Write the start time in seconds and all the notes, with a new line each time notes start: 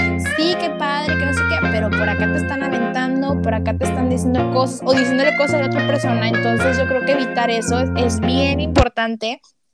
Already playing: F2 F3 G#3
0.00 F3 G#3 C4 F4
0.26 D#5
0.40 F3 G#3 C4 F4
0.52 F3 G#3 C4 F4
1.07 F2 C5
1.37 A#4
1.62 F2 F3 G#3 C4 F4 C5
1.91 F2 C5
2.18 F2 F3 G#3 C4 F4
2.61 F3 G#3 C4 F4
2.73 F3 G#3 C4 F4
3.29 F2
3.82 F2 F3 G#3 C4 F4
4.11 F2
4.37 A#2 F3 A#3 C#4 F4
4.81 F3 A#3 C#4 F4
4.93 A#2 A#3 C#4 F4
4.97 C#5
5.24 F5
5.49 A#2
5.75 A#3 C#4 F4 D#5
6.03 A#2 F3 A#3 C#4 F4
6.31 A#2 C#5
6.58 F2 F3 G#3 C4 F4 C5
7.01 F3 G#3 C4 F4
7.13 F3 G#3 C4 F4
7.66 F2 A#4
7.96 G#3 C4 F4
8.23 F2 F3 G#3 C4 F4
8.51 E2
8.77 C#4 F4 B4, kick, closed hi-hat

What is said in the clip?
sí, qué padre, que no sé qué, pero por acá te están aventando, por acá te están diciendo cosas o diciéndole cosas a la otra persona. Entonces yo creo que evitar eso es, bien importante